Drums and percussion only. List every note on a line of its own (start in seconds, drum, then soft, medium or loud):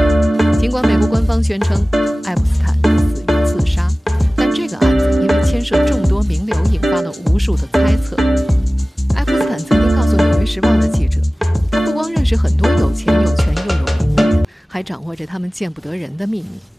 0.09 shaker medium
0.22 shaker medium
0.39 cross-stick loud
0.39 shaker medium
0.53 kick medium
0.53 shaker medium
0.71 shaker medium
0.84 cross-stick loud
0.84 shaker medium
1.02 shaker medium
1.14 kick loud
1.14 shaker medium
1.32 shaker medium
1.44 shaker medium
1.62 cross-stick loud
1.62 shaker loud
1.75 kick medium
1.75 shaker medium
1.93 shaker medium
2.07 shaker soft
2.24 shaker loud
2.37 kick loud
2.37 shaker medium
2.54 shaker medium
2.67 shaker medium
2.84 cross-stick loud
2.84 shaker medium
2.98 kick medium
2.98 shaker medium
3.15 shaker medium
3.29 cross-stick loud
3.29 shaker soft
3.47 shaker medium
3.59 kick loud
3.59 shaker medium
3.77 shaker medium
3.89 shaker medium
4.07 cross-stick loud
4.07 shaker loud
4.20 kick medium
4.20 shaker medium
4.38 shaker medium
4.51 shaker soft
4.68 shaker loud
4.81 kick loud
4.81 shaker medium
4.99 shaker medium
5.12 shaker medium
5.29 cross-stick loud
5.29 shaker medium
5.43 kick medium
5.43 shaker medium
5.60 shaker medium
5.73 cross-stick medium
5.73 shaker medium
5.92 shaker medium
6.04 kick loud
6.04 shaker medium
6.21 shaker medium
6.34 shaker medium
6.51 cross-stick loud
6.51 shaker loud
6.65 kick medium
6.65 shaker medium
6.83 shaker medium
6.96 shaker soft
7.14 shaker loud
7.26 kick loud
7.26 shaker medium
7.44 shaker medium
7.57 shaker medium
7.74 cross-stick loud
7.74 shaker medium
7.88 kick medium
7.88 shaker medium
8.05 shaker medium
8.18 cross-stick loud
8.18 shaker soft
8.37 shaker medium
8.49 kick loud
8.49 shaker medium
8.66 shaker medium
8.79 shaker medium
8.98 shaker loud
9.10 kick medium
9.10 shaker medium
9.28 shaker soft
9.41 cross-stick medium
9.41 shaker soft
9.58 shaker loud
9.71 kick loud
9.71 shaker medium
9.89 shaker medium
10.02 shaker medium
10.19 cross-stick loud
10.19 shaker medium
10.33 kick loud
10.33 shaker medium
10.50 shaker medium
10.63 cross-stick loud
10.63 shaker medium
10.82 shaker medium
10.94 kick loud
10.94 shaker medium
11.11 shaker medium
11.24 shaker medium
11.41 cross-stick loud
11.41 shaker loud
11.55 kick medium
11.55 shaker medium
11.73 shaker medium
11.86 shaker soft
12.03 shaker loud
12.16 kick loud
12.16 shaker medium
12.34 shaker medium
12.47 shaker medium
12.64 cross-stick loud
12.64 shaker medium
12.77 kick medium
12.77 shaker medium
12.95 shaker medium
13.08 cross-stick loud
13.08 shaker soft
13.27 shaker medium
13.39 kick loud
13.39 snare medium
13.39 shaker medium
13.56 snare medium
13.56 shaker medium
13.69 snare medium
13.69 shaker medium
13.87 snare medium
13.87 shaker loud
14.00 kick medium
14.00 mid tom medium
14.00 shaker medium
14.18 snare medium
14.18 shaker medium
14.31 floor tom medium
14.31 shaker soft